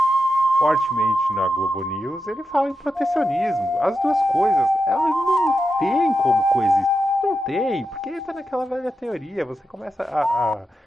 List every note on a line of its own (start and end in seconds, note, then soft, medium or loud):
0.00 1.73 C6 medium
2.96 3.98 F5 medium
3.96 4.98 G5 medium
4.96 5.13 A#5 medium
5.12 5.25 C6 medium
5.26 5.39 C6 medium
5.37 5.48 A#5 medium
5.47 5.60 G5 medium
5.58 5.74 F5 medium
5.73 7.74 G5 medium
10.22 10.53 A#5 medium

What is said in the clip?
fortemente na Globo News, ele fala em protecionismo. As duas coisas, elas não tem como coexistir. Não tem, porque está naquela velha teoria. Você começa a, a